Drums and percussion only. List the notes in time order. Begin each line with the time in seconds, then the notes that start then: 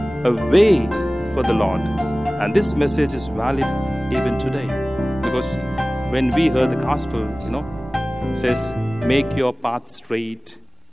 0.93 tambourine
2.00 tambourine
3.09 tambourine
4.15 tambourine
5.25 tambourine
6.31 tambourine
7.40 tambourine
8.48 tambourine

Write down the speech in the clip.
a way for the Lord. And this message is valid even today. Because when we heard the gospel, you know, says, Make your path straight,